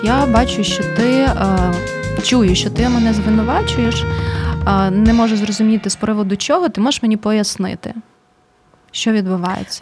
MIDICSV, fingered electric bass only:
0, 0, Header, 1, 3, 480
1, 0, Start_track
1, 0, Tempo, 606061
1, 287, Time_signature, 4, 2, 24, 8
1, 7047, End_track
2, 0, Start_track
2, 0, Title_t, "Fingered electric bass"
2, 0, Program_c, 0, 33
2, 58, Note_on_c, 0, 37, 78
2, 236, Note_off_c, 0, 37, 0
2, 293, Note_on_c, 0, 39, 103
2, 382, Note_off_c, 0, 39, 0
2, 657, Note_on_c, 0, 51, 88
2, 927, Note_off_c, 0, 51, 0
2, 1008, Note_on_c, 0, 39, 88
2, 1190, Note_off_c, 0, 39, 0
2, 1252, Note_on_c, 0, 34, 97
2, 1341, Note_off_c, 0, 34, 0
2, 1374, Note_on_c, 0, 32, 67
2, 1463, Note_off_c, 0, 32, 0
2, 1610, Note_on_c, 0, 32, 77
2, 1700, Note_off_c, 0, 32, 0
2, 1846, Note_on_c, 0, 34, 76
2, 1938, Note_off_c, 0, 34, 0
2, 1966, Note_on_c, 0, 46, 84
2, 2149, Note_off_c, 0, 46, 0
2, 2205, Note_on_c, 0, 39, 92
2, 4070, Note_off_c, 0, 39, 0
2, 7047, End_track
3, 0, Start_track
3, 0, Title_t, "Muted fingered electric bass strokes"
3, 537, Note_on_c, 9, 29, 36
3, 616, Note_off_c, 9, 29, 0
3, 1731, Note_on_c, 9, 29, 47
3, 1810, Note_off_c, 9, 29, 0
3, 7047, End_track
0, 0, End_of_file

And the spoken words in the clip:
Я бачу, що ти чую, що ти мене звинувачуєш, не можу зрозуміти з приводу чого, ти можеш мені пояснити. Що відбувається?